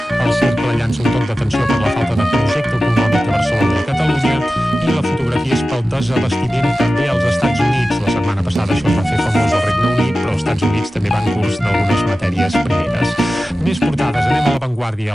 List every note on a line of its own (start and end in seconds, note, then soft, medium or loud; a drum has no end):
0.10 0.61 A#1 loud
0.10 0.25 D5 medium
0.10 high timbale medium
0.10 long guiro medium
0.26 0.32 D4 medium
0.26 0.32 F4 soft
0.26 0.32 A#4 medium
0.26 0.56 D5 medium
0.42 0.48 D4 medium
0.42 0.48 F4 medium
0.42 0.48 G#4 medium
0.42 high conga medium
0.42 high timbale medium
0.42 short guiro medium
0.57 0.74 D4 medium
0.57 0.75 F4 medium
0.57 0.75 A#4 medium
0.57 high timbale medium
0.57 short guiro medium
0.73 1.00 D2 medium
0.73 high timbale medium
0.73 long guiro medium
0.90 high conga medium
1.05 1.18 B1 medium
1.05 1.22 D4 medium
1.05 1.23 F4 medium
1.05 1.23 A#4 medium
1.05 high conga medium
1.05 low conga medium
1.05 high timbale medium
1.05 short guiro medium
1.21 high timbale medium
1.21 short guiro medium
1.37 1.88 C#2 loud
1.37 high timbale medium
1.37 long guiro medium
1.53 1.59 C#4 medium
1.53 1.59 F4 medium
1.53 1.59 G#4 medium
1.53 1.86 C#5 medium
1.69 1.75 C#4 medium
1.69 1.75 F4 medium
1.69 1.75 A#4 medium
1.69 high conga medium
1.69 high timbale medium
1.69 short guiro medium
1.85 2.02 C#4 medium
1.85 2.02 F4 medium
1.85 2.03 G4 medium
1.85 1.92 D#5 medium
1.85 high timbale medium
1.85 short guiro medium
2.01 2.27 F2 medium
2.01 2.09 F5 medium
2.01 high timbale medium
2.01 long guiro medium
2.17 2.47 D#5 medium
2.17 high conga medium
2.33 2.46 C#2 loud
2.33 2.50 C#4 medium
2.33 2.50 F4 medium
2.33 2.50 A#4 medium
2.33 high conga medium
2.33 high timbale medium
2.33 low timbale medium
2.33 short guiro medium
2.49 2.79 D5 medium
2.49 high timbale medium
2.49 short guiro medium
2.64 3.16 A#1 loud
2.64 high timbale medium
2.64 long guiro medium
2.81 2.87 D4 medium
2.81 2.87 F4 medium
2.81 2.87 A#4 medium
2.81 3.15 D5 medium
2.97 3.03 D4 medium
2.97 3.03 F4 medium
2.97 3.03 A#4 medium
2.97 high conga medium
2.97 high timbale medium
2.97 short guiro medium
3.12 3.30 D4 medium
3.12 3.30 F4 medium
3.12 3.31 A#4 medium
3.12 3.21 F#5 loud
3.12 low conga medium
3.12 high timbale medium
3.12 short guiro medium
3.29 3.54 D2 medium
3.29 3.44 F5 loud
3.29 long guiro medium
3.45 3.60 D5 medium
3.60 3.74 A#1 medium
3.60 3.78 D4 medium
3.60 3.78 F4 medium
3.60 3.78 A#4 medium
3.60 3.84 D5 medium
3.60 high conga medium
3.60 low conga medium
3.60 low timbale medium
3.60 short guiro medium
3.76 low timbale medium
3.76 short guiro medium
3.92 4.18 D#2 medium
3.92 4.25 F#5 loud
3.92 long guiro medium
4.09 4.14 D#4 medium
4.09 4.15 F#4 medium
4.09 4.15 A#4 medium
4.24 4.37 D#2 medium
4.24 4.47 D#4 medium
4.24 4.47 F#4 medium
4.24 4.47 A#4 medium
4.24 4.33 F5 medium
4.24 high conga medium
4.24 short guiro medium
4.40 4.85 D#5 medium
4.40 short guiro medium
4.56 4.82 A#1 loud
4.56 long guiro medium
4.73 high conga medium
4.87 5.14 F#2 medium
4.87 4.93 D#4 medium
4.87 4.94 F#4 medium
4.87 4.94 A#4 medium
4.87 4.97 A#4 medium
4.87 high conga medium
4.87 short guiro medium
5.04 5.15 D#4 medium
5.04 5.16 F#4 medium
5.04 5.16 A#4 medium
5.04 5.35 A#4 medium
5.04 short guiro medium
5.20 5.46 D#2 medium
5.20 long guiro medium
5.35 5.42 D#4 medium
5.35 5.42 F#4 medium
5.35 5.42 A#4 medium
5.51 5.65 D#2 medium
5.51 5.74 D#4 medium
5.51 5.74 F#4 medium
5.51 5.75 G#4 medium
5.51 high conga medium
5.51 short guiro medium
5.68 short guiro medium
5.84 6.10 A#1 medium
5.84 long guiro medium
6.00 high conga medium
6.16 6.42 F#2 medium
6.16 6.22 D#4 medium
6.16 6.22 F#4 medium
6.16 6.22 G#4 medium
6.16 high conga medium
6.16 short guiro medium
6.32 6.43 D#4 medium
6.32 6.43 F#4 medium
6.32 6.43 A#4 medium
6.32 short guiro medium
6.48 6.74 A#1 loud
6.48 6.81 F5 medium
6.48 long guiro medium
6.63 6.69 D4 medium
6.63 6.70 F4 medium
6.63 6.70 A#4 medium
6.80 6.93 A#1 medium
6.80 7.02 D4 medium
6.80 7.02 F4 medium
6.80 7.03 A#4 medium
6.80 6.87 D#5 medium
6.80 high conga medium
6.80 short guiro medium
6.95 7.40 D5 medium
6.95 short guiro medium
7.12 7.38 F2 loud
7.12 long guiro medium
7.43 7.70 D2 medium
7.43 7.49 D4 medium
7.43 7.49 F4 medium
7.43 7.50 A#4 medium
7.43 7.61 F5 medium
7.43 high conga medium
7.43 short guiro medium
7.59 7.71 D4 medium
7.59 7.71 F4 soft
7.59 7.71 G#4 medium
7.59 7.90 G#5 medium
7.59 short guiro medium
7.76 8.02 A#1 medium
7.76 long guiro medium
7.90 7.97 D4 medium
7.90 7.97 F4 medium
7.90 7.97 A#4 medium
8.07 8.20 A#1 medium
8.07 8.30 D4 medium
8.07 8.30 F4 medium
8.07 8.30 A#4 medium
8.07 high conga medium
8.07 short guiro medium
8.24 short guiro medium
8.39 8.65 F2 medium
8.39 long guiro medium
8.55 high conga medium
8.70 8.97 D2 medium
8.70 8.77 D4 medium
8.70 8.77 F4 medium
8.70 8.77 G#4 medium
8.70 low conga medium
8.70 short guiro medium
8.86 8.98 D4 medium
8.86 8.98 F4 medium
8.86 8.98 A#4 medium
8.86 low conga loud
8.86 short guiro medium
9.03 9.29 D#2 medium
9.03 9.37 F#5 loud
9.03 long guiro medium
9.18 9.25 D#4 medium
9.18 9.25 F#4 soft
9.18 9.25 A#4 medium
9.34 9.48 D#2 medium
9.34 9.57 D#4 medium
9.34 9.57 F#4 medium
9.34 9.58 A#4 medium
9.34 9.52 F5 medium
9.34 high conga medium
9.34 short guiro medium
9.52 10.01 D#5 loud
9.52 short guiro medium
9.67 9.93 A#1 medium
9.67 long guiro medium
9.84 high conga medium
9.98 10.25 F#2 medium
9.98 10.04 D#4 medium
9.98 10.05 F#4 medium
9.98 10.05 A#4 medium
9.98 10.15 A#4 medium
9.98 high conga medium
9.98 short guiro medium
10.15 10.26 D#4 medium
10.15 10.26 F#4 medium
10.15 10.27 G#4 medium
10.15 10.45 A#4 medium
10.15 short guiro medium
10.31 10.57 D#2 loud
10.31 long guiro medium
10.46 10.52 D#4 medium
10.46 10.52 F#4 medium
10.46 10.53 G#4 medium
10.62 10.76 D#2 medium
10.62 10.85 D#4 medium
10.62 10.85 F#4 medium
10.62 10.85 A#4 medium
10.62 high conga medium
10.62 short guiro medium
10.78 short guiro medium
10.94 11.21 A#1 loud
10.94 long guiro medium
11.11 11.26 G#5 medium
11.26 11.53 F#2 medium
11.26 11.32 D#4 medium
11.26 11.32 F#4 medium
11.26 11.33 A#4 medium
11.26 11.42 F#5 medium
11.26 high conga medium
11.26 short guiro medium
11.42 11.54 D#4 medium
11.42 11.54 F#4 medium
11.42 11.54 A#4 medium
11.42 11.58 D5 medium
11.42 short guiro medium
11.59 11.84 A#1 medium
11.59 11.92 F5 medium
11.59 long guiro medium
11.74 11.80 D4 medium
11.74 11.80 F4 soft
11.74 11.80 A#4 medium
11.89 12.04 A#1 medium
11.89 12.12 D4 medium
11.89 12.13 F4 medium
11.89 12.13 A#4 medium
11.89 12.06 D#5 medium
11.89 high conga medium
11.89 short guiro medium
12.07 12.14 D5 medium
12.07 short guiro medium
12.22 12.48 F2 loud
12.22 12.29 D5 medium
12.22 long guiro medium
12.38 12.45 F#5 loud
12.38 high conga medium
12.54 12.80 D2 medium
12.54 12.60 D4 medium
12.54 12.60 F4 medium
12.54 12.61 A#4 medium
12.54 12.61 F5 medium
12.54 high conga medium
12.54 short guiro medium
12.70 12.82 D4 soft
12.70 12.81 F4 soft
12.70 12.82 A#4 medium
12.70 12.85 D#5 medium
12.70 short guiro medium
12.86 13.12 A#1 medium
12.86 13.46 D5 medium
12.86 long guiro medium
13.01 13.08 D4 medium
13.01 13.08 F4 medium
13.01 13.08 A#4 medium
13.18 13.31 A#1 medium
13.18 13.41 D4 medium
13.18 13.41 F4 medium
13.18 13.41 A#4 medium
13.18 high conga medium
13.18 short guiro medium
13.35 short guiro medium
13.50 13.76 F2 loud
13.50 long guiro medium
13.67 high conga medium
13.82 14.07 D2 medium
13.82 13.88 D4 medium
13.82 13.88 F4 medium
13.82 13.88 G#4 medium
13.82 high conga medium
13.82 short guiro medium
13.98 14.10 D4 medium
13.98 14.10 F4 medium
13.98 14.10 G#4 medium
13.98 short guiro medium
14.13 14.40 D#2 medium
14.13 14.47 F#5 loud
14.13 high timbale medium
14.13 long guiro medium
14.30 14.36 D#4 medium
14.30 14.36 F#4 medium
14.30 14.36 A#4 medium
14.45 14.57 D#2 medium
14.45 14.57 D#4 medium
14.45 14.57 F#4 medium
14.45 14.57 G#4 medium
14.45 14.53 F5 loud
14.45 high conga medium
14.45 high timbale medium
14.45 short guiro medium